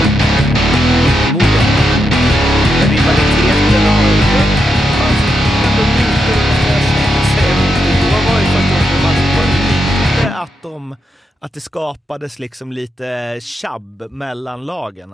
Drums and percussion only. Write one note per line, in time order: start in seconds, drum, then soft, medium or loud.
0.04 cajon slap loud
0.22 cajon bass loud
0.39 cajon bass medium
0.74 cajon slap loud
1.08 cajon bass loud
1.44 cajon slap loud
1.60 cajon bass loud
1.78 cajon bass loud
2.13 cajon slap loud
2.30 cajon bass loud
2.65 cajon bass loud
2.82 cajon slap loud
3.00 cajon bass loud
3.17 cajon bass loud
3.52 cajon slap loud
3.69 cajon bass loud
3.86 cajon slap medium
4.22 cajon bass loud
4.40 cajon bass loud
4.57 cajon bass loud
4.75 cajon bass medium
4.93 cajon slap loud
5.10 cajon bass medium
5.19 cajon bass medium
5.28 cajon bass loud
5.45 cajon bass medium
5.64 cajon slap loud
5.98 cajon bass loud
6.16 cajon bass medium
6.34 cajon slap loud
6.51 cajon bass medium
6.60 cajon bass medium
6.69 cajon bass medium
6.87 cajon bass medium
7.04 cajon slap loud
7.40 cajon bass loud
7.57 cajon bass medium
7.75 cajon slap loud
7.93 cajon bass medium
8.02 cajon bass medium
8.10 cajon bass medium
8.28 cajon bass medium
8.46 cajon slap loud
8.81 cajon bass loud
8.98 cajon bass medium
9.16 cajon slap loud
9.34 cajon bass medium
9.43 cajon bass medium
9.52 cajon bass medium
9.69 cajon bass medium
9.87 cajon slap soft
9.87 cajon slap medium
10.05 cajon bass medium